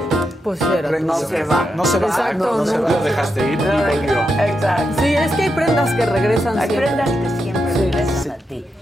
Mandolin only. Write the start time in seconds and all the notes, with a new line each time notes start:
3.60 D#5
3.78 F5
4.09 G5
4.29 G#5
4.98 A#5
5.17 A#5
5.32 G5
5.68 F5
5.86 G5
6.01 F5